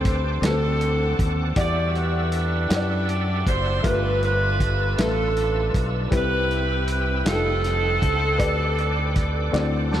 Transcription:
Already playing: D2 D3 A3 C4 D4 G4 C5 G5 A5 D6
0.05 C5, kick, snare, closed hi-hat
0.42 D2 D3 A3 C4 D4 F#4 A4 B4 F#5 A5, snare, clap, closed hi-hat
0.50 C5
0.81 closed hi-hat
1.19 D#2, kick, closed hi-hat
1.56 E2 E3 G3 E4 F#4 G4 D5 E5 F#5 E6, kick, closed hi-hat
1.95 B4, closed hi-hat
2.32 D4 G4 B4, closed hi-hat
2.69 F#2 E4 G4 C#5 F#5, snare, clap, closed hi-hat
2.76 D5
3.09 D5, closed hi-hat
3.47 F#1 C5, kick, closed hi-hat
3.83 G1 G2 A3 D4 F4 A#4 B4 E5 A5, kick, closed hi-hat
3.91 B4
4.22 D4 F4 B4, closed hi-hat
4.60 kick, closed hi-hat
4.98 A1 A3 D4 F4 B4 E5, snare, clap, closed hi-hat
5.02 A4
5.36 closed hi-hat
5.74 B1, kick, closed hi-hat
6.11 C2 C3 G3 C4 E4 B4 G5 B5, kick, closed hi-hat
6.15 E4 G4 B4
6.51 closed hi-hat
6.88 B4, closed hi-hat
7.25 F1 G3 C4 D#4 F4 G4 A4 F5 D#6, snare, clap, closed hi-hat
7.33 A4
7.64 snare, closed hi-hat
8.02 C#2, kick, closed hi-hat
8.38 D2 G4 B4 D5 G5 D6, kick, closed hi-hat
8.78 closed hi-hat
9.16 kick, snare, closed hi-hat
9.51 D2 D3 E3 C4 F#4 C5 D5 F#5, snare, clap
9.91 A5, snare

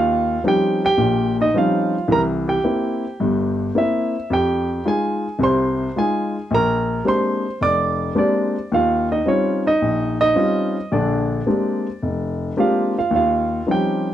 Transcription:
Already playing: D#2 F4 F5
0.44 F3 G3 C4 C#4 D#4 G4
0.48 G5
0.85 G4 G5
0.97 A#1 A#2
1.41 D#4 D#5
1.54 F3 G3 C4 C#4 D#4 F4 F5
2.08 C2 E3 A#4
2.12 A#5
2.48 G4 G5
2.64 A#3 C4 E4
3.20 G1 G2
3.75 A#3 C4 E4 E5
4.30 F2 G4 G5
4.85 G#3 D#4 F4 G#4 G#5
5.39 C2 C3
5.43 C5 C6
5.96 G#3 D#4 F4 G#4 G#5
6.51 A#1 A#4 A#5
7.05 G#3 A#3 C4 D4 G4 C5 C6
7.61 F1 D5 D6
8.15 G#3 A#3 C4 D4 G4 D5
8.72 D#2 F4 F5
9.12 D#4 D#5
9.26 G3 C4 C#4 D#4 F4 C#5
9.67 D#4 D#5
9.82 A#1
10.21 D#4 D#5
10.36 G3 C4 C#4 D#4 F4
10.92 A#1 D3 D4 D5
11.47 G#3 A#3 C4 D4 G4
12.03 F1
12.57 G#3 A#3 C4 D4 F4 G4 F5
12.99 F4 F5
13.11 D#2
13.15 F4 F5
13.66 F3 G3 C4 C#4 D#4
13.71 G4 G5

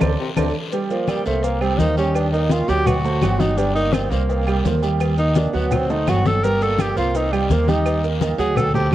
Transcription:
0.00 D2 A4 C5 D5, cowbell, high conga, high timbale, long guiro, claves, maracas
0.19 C3
0.36 D2 D3 A4 C5 D5, cowbell, high conga, high timbale, long guiro, claves, maracas
0.72 G3 G4 G5, cowbell, high conga, low agogo, long guiro, maracas
0.90 F3 A#3 A#4 D5, high conga, maracas
1.07 G3, cowbell, high conga, low agogo, short guiro, claves, maracas
1.25 C2 A3 A#3 A#4 C5, cowbell, high conga, short guiro, maracas
1.43 A#3, cowbell, high conga, low agogo, long guiro, maracas
1.61 G3 C4 G4 G5, cowbell, high conga, low agogo, claves, maracas
1.78 D#2 A#3 D#4 A#4 C5, cowbell, high conga, short guiro, maracas
1.97 G3 C#4 G4 G5, low agogo, short guiro, maracas
2.14 D4, cowbell, high conga, low agogo, long guiro, claves, maracas
2.32 A#3 D#4 A#4 D#5, high conga, maracas
2.49 A#3 F4 A#4 D#5, cowbell, high conga, low agogo, short guiro, maracas
2.68 D2 F#3 F#4 G4 F#5, cowbell, high conga, low agogo, short guiro, maracas
2.86 F#4, cowbell, high conga, low conga, low agogo, long guiro, claves, maracas
3.04 A3 A4 C5, high conga, maracas
3.21 G1 F#3 F#4 F#5, cowbell, high conga, low timbale, low agogo, short guiro, claves, maracas
3.40 D#4, cowbell, high conga, low agogo, short guiro, maracas
3.57 G3 D4 G4 G5, cowbell, high conga, low agogo, long guiro, maracas
3.75 A#3 D#4 A#4 D5, high conga, maracas
3.93 C4, cowbell, high conga, low agogo, short guiro, claves, maracas
4.11 C2 A#3 A#4 C5, cowbell, high conga, short guiro, maracas
4.29 cowbell, high conga, low agogo, long guiro, maracas
4.47 G3 G4 G5, cowbell, high conga, low agogo, claves, maracas
4.64 D#2 A#3 A#4 C5, cowbell, high conga, low timbale, short guiro, maracas
4.83 G3 G4 G5, low agogo, short guiro, maracas
5.00 cowbell, high conga, low agogo, long guiro, claves, maracas
5.18 A#3 D#4 A#4 D#5, high conga, maracas
5.35 A#3 D4 A#4 D#5, cowbell, high bongo, high conga, low agogo, short guiro, maracas
5.53 D2 F#3 B3 F#4 F#5, cowbell, low agogo, short guiro, maracas
5.71 C4, cowbell, high bongo, high conga, low conga, low agogo, long guiro, claves, maracas
5.89 A3 D#4 A4 C5, low bongo, maracas
6.07 G1 F#3 F#4 F#5, cowbell, low bongo, high conga, low timbale, low agogo, short guiro, claves, maracas
6.25 A4, cowbell, low bongo, high conga, low agogo, short guiro, maracas
6.43 G3 G4 A#4 G5, cowbell, high conga, low agogo, long guiro, maracas
6.61 A#3 A4 A#4 D5, high conga, maracas
6.78 G4, cowbell, high conga, low agogo, short guiro, claves, maracas
6.96 C2 A#3 F4 A#4 C5, cowbell, high conga, short guiro, maracas
7.14 D#4, cowbell, high conga, low agogo, long guiro, maracas
7.32 G3 G4 G5, cowbell, high conga, low agogo, claves, maracas
7.50 D#2 A#3 A#4 C5, cowbell, high conga, short guiro, maracas
7.67 G3 D#4 G4 G5, high conga, low agogo, short guiro, maracas
7.85 cowbell, low agogo, long guiro, claves, maracas
8.03 A#3 A#4 D#5, high conga, maracas
8.21 A#3 A#4 D#5, cowbell, high conga, low agogo, short guiro, maracas
8.38 D2 F#3 F#4 G#4 F#5, cowbell, high conga, low agogo, short guiro, maracas
8.56 A4, cowbell, high conga, low conga, low agogo, long guiro, claves, maracas
8.74 A3 G4 A4 C5, high conga, low conga, maracas
8.91 G1

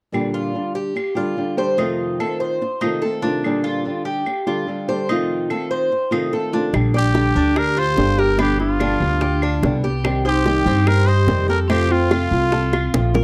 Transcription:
0.12 A#2 D3 G3 D4 G4, claves
0.34 F4
0.54 D3 G3 D4 G4
0.75 G4
0.96 muted nylon-string guitar stroke, claves
1.15 D3 G3 D4 F4 G4
1.36 D3 G3 D4 G4
1.57 D3 G3 D4 G4 C5
1.77 F2 C3 D#3 A3 C4 D#4 F4, claves
2.20 D#3 A3 C4 F4 A4, claves
2.40 C5
2.61 muted nylon-string guitar stroke
2.81 C3 D#3 A3 C4 D#4 F4, claves
3.02 D#3 A3 C4 F4 A4
3.22 C3 D#3 A3 C4 D4 F4
3.44 A#2 D3 G3 D4 G4, claves
3.64 F4
3.85 D3 G3 D4 G4
4.05 G4
4.26 muted nylon-string guitar stroke, claves
4.47 D3 G3 D4 F4 G4
4.67 D3 G3 D4 G4
4.88 D3 G3 D4 G4 C5
5.09 F2 C3 D#3 A3 C4 D#4 F4, claves
5.50 D#3 A3 C4 F4 A4, claves
5.71 C5
5.92 muted nylon-string guitar stroke
6.11 C3 D#3 A3 C4 D#4 F4, claves
6.32 D#3 A3 C4 F4 A4
6.52 C3 D#3 A3 C4 D4 F4
6.73 A#1 D3 G3 D4 G4, high bongo, claves
6.94 G3 D4 G4 D5, high bongo
7.14 D3 G3 D4 G4, high bongo
7.35 D2 G3 D4 G4
7.56 G4 A#4, muted nylon-string guitar stroke, high bongo, claves
7.77 F4 G4 C5, high bongo
7.96 G1 D3 G3 D4 G4, high bongo, low bongo
8.17 G3 D4 G4 A#4, high bongo
8.37 B2 D3 G3 B3 D4 G4, high bongo, claves
8.59 G3 B3 D4 F4 G4, high bongo
8.80 B2 D3 G3 B3 D4 G4, high bongo, claves
9.00 D2 G3 B3 G4
9.21 G4, muted nylon-string guitar stroke, high bongo
9.42 D4, high bongo, claves
9.62 C2 B2 D3 G3 B3 G4, high bongo, low bongo
9.83 G3 B3 G4, high bongo
10.04 C3 D#3 G3 C4 G4, high bongo, claves
10.25 G3 C4 D#4 G4 C5, high bongo
10.45 C3 D#3 G3 C4 G4, high bongo
10.66 G2 G3 C4 G4
10.87 G4 A#4, muted nylon-string guitar stroke, high bongo, claves
11.06 D#4 G4 C5, high bongo
11.27 F2 C3 D#3 G3 C4 G4, high bongo, low bongo
11.48 G3 C4 G4 A4 A#4, high bongo
11.68 C3 F3 A3 C4 F4 G4, high bongo, claves
11.89 A3 C4 F4, high bongo
12.11 C3 F3 A3 C4 F4, high bongo, claves
12.31 C2 A3 C4 F4
12.52 A4, muted nylon-string guitar stroke, high bongo
12.73 F4, high bongo, claves
12.94 A#1 C3 F3 A3 C4 F4, low bongo
13.14 A3 C4 F4 A#4, low bongo

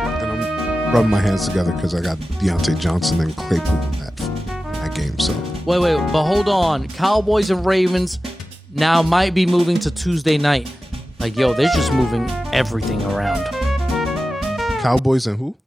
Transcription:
Already playing: F1
0.02 D#3 A#3 C#4 F#4, snare
0.06 D#4 D#5
0.14 D#2, brush sweep
0.30 kick
0.41 snare, hi-hat pedal
0.57 D#3 A#3 C#4 F#4, snare
0.67 A#1, brush sweep
0.85 D#3 A#3 C#4 F#4
0.95 snare, hi-hat pedal
1.11 kick, snare
1.21 F#1, brush sweep
1.38 D#3 A#3 C#4 F#4
1.49 snare, hi-hat pedal
1.65 D#3 A#3 C#4 F#4, muted upright bass stroke
1.75 A#1, brush sweep
2.03 snare, hi-hat pedal
2.19 A#2, snare
2.30 D#2 F#4, brush sweep, snare
2.49 D#4
2.57 F2 D#3 F#3 A#3 C#4 F#4, snare, hi-hat pedal
2.75 snare
2.84 F#2, brush sweep, snare
3.01 D#3 F#3 A#3 C#4 F#4
3.10 F2, snare, hi-hat pedal
3.27 muted upright bass stroke, snare
3.37 D#2 F#4, brush sweep, snare
3.54 D#4, snare
3.64 C#2 D#3 F#3 A#3 C#4 F#4, snare, hi-hat pedal
3.81 snare
3.92 A#1, brush sweep, snare
4.19 G#1 D#3 F#3 A#3 C#4 F4, snare, hi-hat pedal
4.35 snare
4.46 F#1 F#4, brush sweep, snare
4.64 D#4
4.73 A#1, snare, hi-hat pedal
4.91 snare
5.00 C#2, brush sweep, snare
5.18 D#3 F#3 A#3 C#4 F#4
5.26 F2, snare, hi-hat pedal
5.44 snare
5.54 D#2, brush sweep, snare
5.70 snare
5.80 D2 G#4, snare, hi-hat pedal
5.97 D#3 F#3 A#3 C#4 F#4, snare
6.07 C#2, brush sweep, snare
6.17 A#1
6.24 F#1 F#4
6.35 D#2, snare, hi-hat pedal
6.51 snare
6.62 G#2, snare
6.78 kick
6.89 snare, hi-hat pedal
7.04 snare
7.15 kick
7.32 kick
7.42 hi-hat pedal, high tom
7.59 kick
7.70 snare
7.86 snare
7.96 kick, hi-hat pedal
8.13 kick
8.24 snare
8.40 floor tom
8.51 hi-hat pedal
8.78 snare
8.95 snare
9.04 kick, hi-hat pedal
9.21 kick
9.47 snare
9.59 snare, hi-hat pedal
9.75 high tom
9.85 kick
10.01 kick
10.12 hi-hat pedal
10.28 mid tom
10.39 snare
10.55 kick
10.65 snare, hi-hat pedal
10.82 muted upright bass stroke, snare
10.92 B2, brush sweep, snare
11.08 muted upright bass stroke
11.20 A2, snare, hi-hat pedal
11.37 D5, snare
11.46 F#2 D#5, brush sweep, snare
11.63 F5
11.73 D#2 D#3 F#3 A3 B3 F#4 C#5, snare, hi-hat pedal
11.89 A4, snare
12.00 A#1 G#4, brush sweep, snare
12.17 F#4
12.27 F#1 F4, snare, hi-hat pedal
12.44 D4, snare
12.54 G#1, brush sweep, snare
12.81 F1 D3 F3 G#3 A#3 F4, snare, hi-hat pedal
12.99 snare
13.08 F#1, brush sweep, snare
13.25 F5
13.34 A#1 D#5, snare, hi-hat pedal
13.51 C5, snare
13.61 C#2 C#5, brush sweep, snare
13.78 F4, snare
13.88 D#2 D#3 F#3 A#3 C#4 F#4 A#4, snare, hi-hat pedal
14.05 C#5, kick, snare
14.15 F#2 D#5, brush sweep, snare
14.31 C#5
14.41 G#2 D#5, snare, hi-hat pedal
14.58 A#4, muted upright bass stroke, snare
14.69 A#2, brush sweep, snare
14.95 F#2 D#3

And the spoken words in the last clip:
and I'm rubbing my hands together because I got Diontae Johnson and Claypool in that in that game. So Wait, wait, but hold on. Cowboys and Ravens now might be moving to Tuesday night. Like, yo, they're just moving everything around. Cowboys and who?